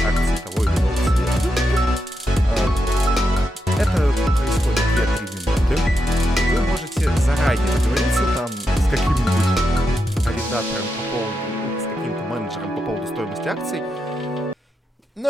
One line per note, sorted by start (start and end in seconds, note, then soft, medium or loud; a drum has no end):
0.00 0.25 E1 medium
0.00 0.24 E3 medium
0.00 0.25 E4 medium
0.00 0.24 F#4 medium
0.00 0.24 D5 medium
0.00 0.24 C#6 loud
0.07 0.13 B6 medium
0.16 closed hi-hat medium
0.16 high woodblock medium
0.27 0.34 E1 loud
0.27 0.36 E3 medium
0.27 0.36 E4 medium
0.27 0.36 F#4 medium
0.27 0.36 D5 medium
0.27 0.36 G#5 medium
0.37 closed hi-hat medium
0.47 closed hi-hat medium
0.52 closed hi-hat medium
0.56 kick loud
0.56 closed hi-hat medium
0.60 closed hi-hat medium
0.63 0.75 E2 loud
0.63 closed hi-hat medium
0.63 high woodblock medium
0.67 0.74 E3 loud
0.67 0.74 E4 medium
0.67 0.74 F#4 medium
0.67 0.74 D5 medium
0.67 0.74 G#5 loud
0.76 0.95 B1 loud
0.76 0.94 B3 loud
0.76 0.94 F#4 medium
0.76 0.94 C#5 medium
0.76 0.94 D5 medium
0.76 0.94 A5 loud
0.76 kick loud
0.76 closed hi-hat medium
0.96 1.25 B1 loud
0.96 1.24 B3 medium
0.96 1.24 F#4 medium
0.96 1.24 C#5 medium
0.96 1.24 D5 medium
0.96 1.24 A5 loud
0.96 closed hi-hat medium
1.07 1.17 E6 medium
1.07 kick loud
1.16 closed hi-hat medium
1.27 1.55 B1 loud
1.27 1.54 B3 medium
1.27 1.54 F#4 medium
1.27 1.54 C#5 medium
1.27 1.54 D5 medium
1.27 1.54 A5 loud
1.27 closed hi-hat soft
1.32 closed hi-hat medium
1.37 kick medium
1.37 closed hi-hat medium
1.40 closed hi-hat medium
1.43 closed hi-hat medium
1.56 1.85 B1 medium
1.56 1.84 B3 medium
1.56 1.85 F#4 medium
1.56 1.84 C#5 medium
1.56 1.84 D5 medium
1.56 1.85 C#6 loud
1.56 1.67 A6 medium
1.56 snare loud
1.56 closed hi-hat medium
1.77 1.83 E6 medium
1.77 closed hi-hat medium
1.87 1.94 B1 loud
1.87 1.96 B3 medium
1.87 1.96 F#4 medium
1.87 1.96 C#5 medium
1.87 1.96 D5 medium
1.87 1.96 A5 medium
1.87 1.93 E6 medium
1.97 closed hi-hat medium
2.07 closed hi-hat soft
2.12 closed hi-hat medium
2.17 closed hi-hat medium
2.20 closed hi-hat medium
2.23 2.35 F#1 loud
2.23 2.34 F#3 loud
2.23 2.34 F#4 medium
2.23 2.34 A4 medium
2.23 2.34 E5 medium
2.23 2.34 G#5 loud
2.23 closed hi-hat medium
2.36 2.55 F#1 loud
2.36 2.54 F#3 loud
2.36 2.54 F#4 medium
2.36 2.54 A4 medium
2.36 2.54 E5 medium
2.36 2.54 G#5 loud
2.36 kick loud
2.36 closed hi-hat medium
2.56 2.85 F#1 loud
2.56 2.84 F#3 medium
2.56 2.84 F#4 medium
2.56 2.84 A4 medium
2.56 2.84 E5 medium
2.56 2.84 G#5 loud
2.56 snare medium
2.56 closed hi-hat medium
2.67 2.77 C#6 medium
2.67 kick medium
2.77 closed hi-hat medium
2.87 3.15 F#1 loud
2.87 3.14 F#3 medium
2.87 3.14 F#4 medium
2.87 3.14 A4 medium
2.87 3.14 E5 medium
2.87 3.14 G#5 loud
2.87 closed hi-hat soft
2.92 closed hi-hat medium
2.97 closed hi-hat soft
3.00 closed hi-hat medium
3.03 3.13 E6 medium
3.03 closed hi-hat medium
3.16 3.35 F#1 medium
3.16 3.35 F#3 medium
3.16 3.35 F#4 medium
3.16 3.35 A4 medium
3.16 3.35 E5 medium
3.16 3.35 B5 loud
3.16 3.23 E6 medium
3.16 snare loud
3.16 closed hi-hat medium
3.36 3.44 F#1 medium
3.36 3.46 F#3 medium
3.36 3.46 F#4 medium
3.36 3.46 A4 medium
3.36 3.46 E5 medium
3.36 3.46 F#5 medium
3.36 closed hi-hat medium
3.36 high woodblock medium
3.56 closed hi-hat medium
3.67 3.75 F#2 loud
3.67 3.75 F#3 medium
3.67 3.75 F#4 medium
3.67 3.75 A4 medium
3.67 3.75 E5 medium
3.67 3.75 B5 medium
3.67 closed hi-hat soft
3.72 closed hi-hat medium
3.77 3.95 F#2 loud
3.77 3.91 F#3 loud
3.77 3.91 F#4 medium
3.77 3.91 A4 medium
3.77 3.91 E5 medium
3.77 3.91 F#5 loud
3.77 kick loud
3.77 closed hi-hat soft
3.80 closed hi-hat medium
3.83 closed hi-hat medium
3.83 high woodblock medium
3.97 4.15 A1 loud
3.97 4.14 A3 medium
3.97 4.14 E4 medium
3.97 4.14 B4 medium
3.97 4.14 C#5 medium
3.97 4.14 G#5 loud
3.97 kick loud
3.97 closed hi-hat medium
4.16 4.45 A1 loud
4.16 4.44 A3 medium
4.16 4.44 E4 medium
4.16 4.44 B4 medium
4.16 4.44 C#5 medium
4.16 4.44 G#5 loud
4.16 closed hi-hat medium
4.27 4.37 E6 medium
4.27 kick loud
4.37 closed hi-hat medium
4.47 4.75 A1 loud
4.47 4.74 A3 medium
4.47 4.74 E4 medium
4.47 4.74 B4 medium
4.47 4.74 C#5 medium
4.47 4.74 G#5 loud
4.47 closed hi-hat soft
4.52 closed hi-hat medium
4.57 kick medium
4.57 closed hi-hat soft
4.60 closed hi-hat medium
4.63 closed hi-hat medium
4.76 5.05 A1 loud
4.76 5.04 A3 medium
4.76 5.04 E4 medium
4.76 5.04 B4 medium
4.76 5.04 C#5 medium
4.76 5.04 B5 loud
4.76 4.87 A6 medium
4.76 snare loud
4.76 closed hi-hat medium
4.97 5.07 F#6 medium
4.97 closed hi-hat medium
5.07 5.14 A1 loud
5.07 5.16 A3 medium
5.07 5.16 E4 medium
5.07 5.16 B4 medium
5.07 5.16 C#5 medium
5.07 5.16 G#5 medium
5.17 closed hi-hat medium
5.27 closed hi-hat soft
5.32 closed hi-hat medium
5.37 closed hi-hat soft
5.40 closed hi-hat medium
5.43 5.55 A1 medium
5.43 5.54 A3 loud
5.43 5.54 E4 medium
5.43 5.54 B4 medium
5.43 5.54 C#5 medium
5.43 5.54 G#5 loud
5.43 closed hi-hat medium
5.57 5.75 E1 loud
5.57 5.74 E3 loud
5.57 5.74 E4 medium
5.57 5.74 F#4 medium
5.57 5.74 D5 medium
5.57 5.74 G#5 loud
5.57 kick loud
5.57 closed hi-hat medium
5.76 6.05 E1 loud
5.76 6.04 E3 medium
5.76 6.04 E4 medium
5.76 6.04 F#4 medium
5.76 6.04 D5 medium
5.76 6.04 G#5 loud
5.76 snare medium
5.76 closed hi-hat medium
5.87 5.97 B6 medium
5.87 kick medium
5.97 closed hi-hat medium
6.07 6.35 E1 loud
6.07 6.34 E3 loud
6.07 6.34 E4 medium
6.07 6.34 F#4 medium
6.07 6.34 D5 medium
6.07 6.34 G#5 loud
6.07 closed hi-hat soft
6.12 closed hi-hat medium
6.17 closed hi-hat soft
6.20 closed hi-hat medium
6.23 closed hi-hat medium
6.37 6.65 E1 loud
6.37 6.64 E3 medium
6.37 6.64 E4 medium
6.37 6.64 F#4 medium
6.37 6.64 D5 medium
6.37 6.64 C#6 loud
6.37 6.43 B6 medium
6.37 snare loud
6.37 closed hi-hat medium
6.47 6.53 B6 medium
6.57 closed hi-hat medium
6.57 high woodblock medium
6.67 6.74 E1 medium
6.67 6.76 E3 medium
6.67 6.76 E4 medium
6.67 6.76 F#4 medium
6.67 6.76 D5 medium
6.67 6.76 G#5 medium
6.77 closed hi-hat medium
6.87 closed hi-hat soft
6.92 closed hi-hat medium
6.97 kick loud
6.97 closed hi-hat soft
7.00 closed hi-hat medium
7.03 7.18 E2 medium
7.03 7.14 E3 loud
7.03 7.14 E4 medium
7.03 7.14 F#4 medium
7.03 7.14 D5 medium
7.03 7.14 G#5 loud
7.03 closed hi-hat medium
7.03 high woodblock medium
7.16 7.35 B1 loud
7.16 7.34 B3 loud
7.16 7.34 F#4 medium
7.16 7.34 C#5 medium
7.16 7.34 D5 medium
7.16 7.34 A5 loud
7.16 kick loud
7.16 closed hi-hat medium
7.37 7.65 B1 loud
7.37 7.64 B3 medium
7.37 7.64 F#4 medium
7.37 7.64 C#5 medium
7.37 7.64 D5 medium
7.37 7.64 A5 loud
7.37 closed hi-hat medium
7.47 7.57 E6 medium
7.47 kick loud
7.57 closed hi-hat medium
7.67 7.95 B1 loud
7.67 7.94 B3 medium
7.67 7.94 F#4 medium
7.67 7.94 C#5 medium
7.67 7.94 D5 medium
7.67 7.94 A5 loud
7.67 closed hi-hat soft
7.72 closed hi-hat medium
7.77 kick medium
7.77 closed hi-hat soft
7.80 closed hi-hat medium
7.83 closed hi-hat medium
7.96 8.25 B1 loud
7.96 8.24 B3 medium
7.96 8.24 F#4 medium
7.96 8.24 C#5 medium
7.96 8.24 D5 medium
7.96 8.24 C#6 loud
7.96 8.07 A6 medium
7.96 snare loud
7.96 closed hi-hat medium
8.16 8.23 E6 medium
8.16 closed hi-hat medium
8.27 8.34 B1 loud
8.27 8.36 B3 medium
8.27 8.36 F#4 medium
8.27 8.36 C#5 medium
8.27 8.36 D5 medium
8.27 8.36 A5 medium
8.27 8.33 E6 medium
8.37 closed hi-hat medium
8.47 closed hi-hat soft
8.52 closed hi-hat medium
8.57 closed hi-hat soft
8.60 closed hi-hat medium
8.63 8.75 F#1 loud
8.63 8.74 F#3 loud
8.63 8.74 F#4 medium
8.63 8.74 A4 medium
8.63 8.74 E5 medium
8.63 8.74 G#5 loud
8.63 closed hi-hat medium
8.76 8.95 F#1 loud
8.76 8.94 F#3 medium
8.76 8.94 F#4 medium
8.76 8.94 A4 medium
8.76 8.94 E5 medium
8.76 8.94 G#5 loud
8.76 kick loud
8.76 closed hi-hat medium
8.97 9.25 F#1 loud
8.97 9.24 F#3 medium
8.97 9.24 F#4 medium
8.97 9.24 A4 medium
8.97 9.24 E5 medium
8.97 9.24 G#5 loud
8.97 snare medium
8.97 closed hi-hat medium
9.07 9.16 C#6 medium
9.07 kick medium
9.17 closed hi-hat medium
9.27 9.55 F#2 loud
9.27 9.54 F#3 medium
9.27 9.54 F#4 medium
9.27 9.54 A4 medium
9.27 9.54 E5 medium
9.27 9.54 G#5 loud
9.27 closed hi-hat soft
9.27 high woodblock medium
9.32 closed hi-hat medium
9.37 closed hi-hat medium
9.40 closed hi-hat medium
9.43 9.53 E6 medium
9.43 closed hi-hat medium
9.57 9.85 E1 medium
9.57 9.84 E3 medium
9.57 9.84 E4 medium
9.57 9.84 F#4 medium
9.57 9.84 D5 medium
9.57 9.84 C#6 loud
9.57 9.63 E6 medium
9.57 snare loud
9.57 closed hi-hat medium
9.77 closed hi-hat medium
9.77 high tom medium
9.77 high woodblock medium
9.87 9.94 E1 medium
9.87 9.96 E3 medium
9.87 9.96 E4 medium
9.87 9.96 F#4 medium
9.87 9.96 D5 medium
9.87 9.96 G#5 loud
9.87 high tom medium
9.97 closed hi-hat medium
9.97 mid tom medium
10.07 closed hi-hat soft
10.07 mid tom medium
10.12 closed hi-hat medium
10.17 kick loud
10.17 closed hi-hat medium
10.20 closed hi-hat medium
10.23 10.35 E2 loud
10.23 10.34 E3 loud
10.23 10.34 E4 medium
10.23 10.34 F#4 medium
10.23 10.34 D5 medium
10.23 10.34 G#5 loud
10.23 closed hi-hat medium
10.23 mid tom medium
10.23 high woodblock medium
10.37 11.95 C#3 medium
10.37 11.94 A3 medium
10.37 11.95 A3 medium
10.37 11.94 E4 medium
10.37 13.54 G#4 medium
10.37 11.94 B4 medium
10.37 11.94 C#5 medium
10.37 11.94 G#5 medium
10.37 closed hi-hat medium
10.37 downlifter medium
10.57 closed hi-hat medium
10.77 closed hi-hat medium
10.87 closed hi-hat soft
10.92 closed hi-hat medium
10.97 closed hi-hat soft
11.00 closed hi-hat medium
11.03 closed hi-hat medium
11.17 closed hi-hat medium
11.37 closed hi-hat medium
11.57 closed hi-hat medium
11.67 closed hi-hat soft
11.72 closed hi-hat medium
11.77 closed hi-hat soft
11.80 closed hi-hat medium
11.83 closed hi-hat medium
11.97 13.54 E3 medium
11.97 13.55 E3 medium
11.97 13.55 D4 medium
11.97 13.54 E4 medium
11.97 13.54 F#4 medium
11.97 13.54 D5 medium
11.97 13.54 G#5 medium
11.97 closed hi-hat medium
12.17 closed hi-hat medium
12.37 closed hi-hat medium
12.47 closed hi-hat soft
12.52 closed hi-hat medium
12.57 closed hi-hat soft
12.60 closed hi-hat medium
12.63 closed hi-hat medium
12.77 closed hi-hat medium
12.97 closed hi-hat medium
13.17 closed hi-hat medium
13.27 closed hi-hat soft
13.32 closed hi-hat medium
13.37 closed hi-hat soft
13.40 closed hi-hat medium
13.43 closed hi-hat medium
13.57 14.53 D3 medium
13.57 14.53 B3 medium
13.57 14.53 F#4 medium
13.57 14.53 A4 medium
13.57 14.53 C#5 medium
13.57 14.53 D5 medium
13.57 14.53 A5 medium
13.57 closed hi-hat medium
13.77 closed hi-hat medium
13.97 closed hi-hat medium
14.07 closed hi-hat soft
14.12 closed hi-hat medium
14.17 closed hi-hat soft
14.20 closed hi-hat medium
14.23 closed hi-hat medium
14.37 closed hi-hat medium